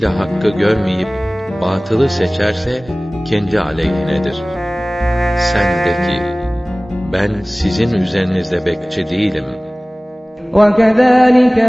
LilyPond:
<<
  \new Staff \with { instrumentName = "Nylon-string guitar" } { \time 4/4 \key ees \minor \tempo 4 = 127 << { <ges des' f'>8 <ges des' f'>8 <ges des' f'>8 r8 <g e'>8 r8 <g bes e'>8 r8 | <ces' ees' aes'>8 <ces' ees' aes'>4. <d' fis' gis'>8 <d' fis' gis'>4. | <ges des' f'>8 <ges des' f'>8 <des' f'>2 <des' f'>4 | r8 <ges des' f'>8 <des' f'>4 <ges des' f'>8 <ges des' f'>4. |
<ees ges des' f'>1~ | <ees ges des' f'>1 | } \\ { ees2 c2 | f2 e2 | ees2 bes,2 | ees2 bes,2 |
r1 | r1 | } >> }
  \new Staff \with { instrumentName = "Bassoon" } { \clef bass \time 4/4 \key ees \minor ees4 ges4 a4 g4 | f8 ees4. r2 | ees4 ges8 f2~ f8~ | f2. r4 |
ees1~ | ees1 | }
  \new Staff \with { instrumentName = "Upright bass" } { \clef bass \time 4/4 \key ees \minor ees,4. ees,8 c,8 g,4. | f,4. ces8 e,8 b,,4. | ees,4. bes,,8 bes,,8 bes,,4. | ees,4. bes,,8 bes,,8 bes,,4. |
ees,1~ | ees,1 | }
>>